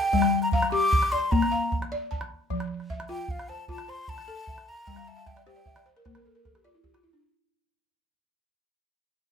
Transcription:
Already playing: E5 G5
0.13 G3, calabash thump
0.22 calabash click
0.42 A#5, calabash click
0.52 F5 A#5, calabash thump
0.62 calabash click
0.72 G4 D6
0.93 calabash thump
1.02 calabash click
1.12 D5 C6
1.31 A#3 A#5, calabash thump
1.42 calabash click
1.52 F5
1.72 calabash thump
1.82 calabash click
1.92 D5
2.11 A5, calabash thump
2.21 calabash click
2.50 F3, calabash thump
2.60 calabash click
2.80 calabash click
2.90 E5, calabash thump
3.00 calabash click
3.09 F4 G5
3.28 F5, calabash thump
3.39 calabash click
3.49 C5 A5
3.68 F4 A5, calabash thump
3.78 calabash click
3.88 C5 C6
4.08 A5, calabash thump
4.18 calabash click
4.28 A4
4.47 E5, calabash thump
4.58 calabash click
4.69 A#5
4.87 G3 G5, calabash thump
4.96 F5, calabash click
5.07 E5 A5
5.17 F5
5.26 E5 G5, calabash thump, calabash click
5.36 D5, calabash click
5.46 G4 C5 G5, calabash click
5.56 D5
5.66 E5, calabash thump
5.76 D5, calabash click
5.86 C5, calabash click
5.96 A#4, calabash click
6.05 A#3 C5, calabash thump, calabash click
6.15 A#4, calabash click
6.25 A4
6.35 A#4
6.45 A4, calabash thump, calabash click
6.55 G4, calabash click
6.64 F4 D5, calabash click
6.75 E4
6.84 G4, calabash thump
6.94 F4, calabash click
7.03 E4
7.13 D4

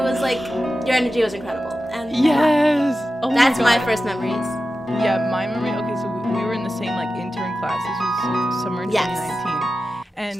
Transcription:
Already playing: D#2 F#3 B3 E4 F#4 E5 F#5
0.50 D#2 F#3
0.56 B3
0.64 D#4 D#5
1.47 E5 G#5
2.13 B2 F#3
2.19 B3 D#4
2.24 F#5 B5
2.77 E5 G#5
3.30 F#5 A#5
3.48 A#5 C#6
3.55 B2 F#3
3.60 B3 D#4
3.66 F#5 B5
4.20 B2 E3
4.26 G#3 E4
4.31 G#5 C#6
4.87 B2 E3
4.92 G#3 E4 A#5
4.99 E5 G#5
5.54 B2 E3
5.60 G#3 E4
5.66 G#5 B5
6.24 A#2 E3
6.29 F#3 F#4
6.34 A#5 C#6
6.86 F#5 A#5
7.36 G#5 B5
7.69 A#5 C#6
7.85 G#5 B5
8.00 B5 D#6
8.18 A#5 C#6
8.23 B2 D#3
8.28 F#3 F#4
8.34 B5 D#6
8.97 F#5 A#5
9.29 G#5 B5
9.45 B5 D#6
9.61 A#5 C#6

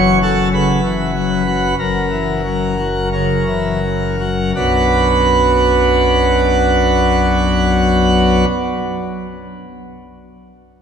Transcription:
Already playing: F#1 F#2 F#3 C#5
0.23 F#4 A4
0.53 C#3 B4
0.83 E3
1.15 F#3
1.47 F#4
1.78 F#1 F#2 A#4
2.11 E3
2.44 F#3
2.78 F#4
3.13 C#3 A#4
3.47 E3
3.83 F#3
4.20 F#4
4.55 B1 F#2 F#3 B3 D4 F#4 B4

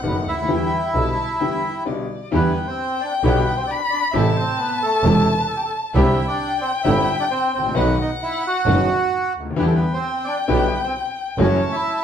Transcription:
Already playing: F#5
0.03 F#1 F#2 D#3 A3 B3 F#4
0.07 B3 B4
0.27 D2 E4 E5
0.33 C#2
0.38 D2
0.42 D#2
0.48 E2 D3 E3 G3 B3 E4 G5
0.94 B1 B2 D3 G3 B3 E4 A5
1.40 E2 D3 E3 G3 B3 E4 G5
1.85 B1 B2 D3 G3 B3 E4 D5
2.32 E2 D3 E3 G3 B3 D4 E4 G4 B4 G5
2.36 B3
2.67 C4 C5
3.01 D4 D5
3.23 B1 B2 D3 G3 B3 D4 E4 G4 B4
3.57 C5
3.61 C4
3.67 D5 B5
3.71 D4
3.90 D4 D5
4.12 A1 A2 C3 E3 A3 C4 E4 A4 E5 A5
4.16 E4
4.36 C4 C5
4.57 B3 B4
4.82 A3 A4
5.03 E1 E2 C3 E3 A3 C4 E4 A4
5.37 B4
5.47 A4
5.56 G4
5.65 A4
5.94 C2 C3 D3 G3 C4 D4 E4 G4 E5 G5
6.28 D4 D5
6.61 C4 C5
6.83 G1 G2 D3 G3 C4 D4 E4 G4 E5
7.20 D4 D5
7.31 C4 C5
7.54 A1 C4 C5
7.58 G#1
7.64 A1
7.68 A#1
7.74 B1 B2 D#3 F#3 B3 D#4 F#4 B4 F#5
8.01 D#4 D#5
8.23 E4 E5
8.47 F#4 F#5
8.66 F#1 F#2 D#3 F#3 B3 D#4 F#4
9.35 D2
9.40 C#2
9.45 D2
9.51 D#2
9.56 E2 D3 E3 G3 B3 D4 E4 G4 B4 G5
9.61 B3
9.67 A4
9.75 B3 B4
9.93 C4 C5
10.24 D4 D5
10.48 B1 B2 D3 G3 B3 D4 E4 G4 B4
10.83 C4 C5
11.38 F#1 F#2 E3 F#3 A3 C#4 E4 F#4 C#5 A5
11.42 C#4
11.72 E4 E5

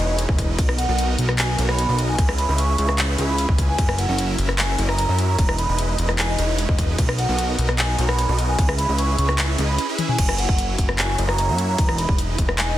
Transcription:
0.00 E1 G#3 D#4 E4 B4 C#5
0.19 closed hi-hat
0.29 E1 E4 B4, kick
0.39 kick, closed hi-hat
0.58 B1 B3 D#4 F#4 D#5, kick, closed hi-hat, crash
0.69 cross-stick
0.78 F#5, closed hi-hat
0.89 B1 B3 D#4 F#4 A#4 D#5 F#5
0.99 closed hi-hat
1.18 B1 B3 D#4 F#4 A#4 D#5, closed hi-hat
1.29 cross-stick
1.38 G#5, clap, closed hi-hat, crash
1.58 B1 B3 D#4 F#4 A#4 C#5, closed hi-hat
1.69 B5, cross-stick
1.78 B5, closed hi-hat
1.89 B1 B3 D#4 F#4 A#4 D#5
1.99 closed hi-hat
2.09 G#5
2.18 C#2 C#4 B4, kick, closed hi-hat, crash
2.29 cross-stick
2.38 B5, closed hi-hat
2.49 C#2 C#4 E4 G#4 B4 E5
2.58 C#6, closed hi-hat
2.78 C#2 C#4 E4 G#4 B4 E5 C#6, closed hi-hat
2.89 cross-stick
2.98 clap, closed hi-hat, crash
3.18 C#2 C#4 E4 G#4 B4 E5, closed hi-hat
3.29 B5
3.38 closed hi-hat
3.49 C#2 C#4 E4 G#4 G#5, kick
3.58 kick, closed hi-hat
3.69 G#5
3.78 F#1 F#3 C#4 E4 A#4 E5 G#5, kick, closed hi-hat, crash
3.89 cross-stick
3.98 F#5, closed hi-hat
4.09 F#1 F#3 C#4 E4 A#4 E5 F#5
4.18 closed hi-hat
4.38 F#1 F#3 C#4 E4 A#4 E5, closed hi-hat
4.49 cross-stick
4.59 G#5, clap, closed hi-hat, crash
4.78 F#1 F#3 C#4 E4 A#4 D#5, closed hi-hat
4.89 A#5, cross-stick
4.98 A#5, closed hi-hat
5.09 F#2 F#3 C#4 E4 A#4 E5
5.19 closed hi-hat
5.29 A#5
5.38 E1 G#3 D#4 E4 B4 D#5 A#5, kick, closed hi-hat, crash
5.49 cross-stick
5.58 B5, closed hi-hat
5.69 E1 G#3 D#4 E4 B4 D#5
5.79 closed hi-hat
5.98 E1 G#3 D#4 E4 B4 D#5, closed hi-hat
6.09 cross-stick
6.19 G#5, clap, closed hi-hat, crash
6.29 D#5
6.39 E1 G#3 D#4 E4 B4 C#5 D#5, closed hi-hat
6.59 closed hi-hat
6.69 E1 G#3 D#4 E4 B4 D#5, kick
6.79 kick, closed hi-hat
6.98 B1 B3 D#4 F#4 A#4 D#5, kick, closed hi-hat, crash
7.09 cross-stick
7.18 F#5, closed hi-hat
7.29 B1 B3 D#4 F#4 A#4 D#5 F#5
7.39 closed hi-hat
7.58 B1 B3 D#4 F#4 A#4 D#5, closed hi-hat
7.69 cross-stick
7.78 G#5, clap, closed hi-hat, crash
7.98 B1 B3 D#4 F#4 A#4 C#5, closed hi-hat
8.09 B5, cross-stick
8.18 B5, closed hi-hat
8.29 B1 B3 D#4 F#4 A#4 D#5
8.39 closed hi-hat
8.49 G#5
8.58 C#2 E4 E5, kick, closed hi-hat, crash
8.69 cross-stick
8.79 B5, closed hi-hat
8.89 C#2 C#4 E4 G#4 B4 E5
8.98 C#6, closed hi-hat
9.18 C#2 C#4 E4 G#4 B4 E5 C#6, closed hi-hat
9.29 cross-stick
9.38 clap, closed hi-hat, crash
9.58 C#2 C#4 E4 G#4 B4 D#5, closed hi-hat
9.69 B5
9.78 closed hi-hat
9.89 C#4 E4 G#4 B4 E5
9.99 closed hi-hat, high tom
10.09 G#5, mid tom
10.18 F#1 A#3 F#4 C#5, kick, closed hi-hat, crash
10.29 cross-stick
10.38 F#5, closed hi-hat
10.49 F#1 A#3 E4 F#4 C#5 E5, kick
10.59 closed hi-hat
10.78 F#1 A#3 E4 F#4, kick, closed hi-hat
10.89 cross-stick
10.98 G#5, clap, closed hi-hat
11.18 F#1 A#3 E4 F#4 C#5 D#5, closed hi-hat
11.29 A#5, cross-stick
11.38 A#5, closed hi-hat
11.49 F#2 A#3 E4 F#4 C#5 E5
11.58 closed hi-hat
11.69 A#5
11.78 E1 G#3 D#4 E4 B4 D#5, kick, closed hi-hat, crash
11.89 cross-stick
11.98 B5, closed hi-hat
12.09 E1 G#3, kick
12.18 closed hi-hat
12.38 E1, kick, closed hi-hat
12.49 cross-stick
12.58 G#5, clap, closed hi-hat
12.69 D#5

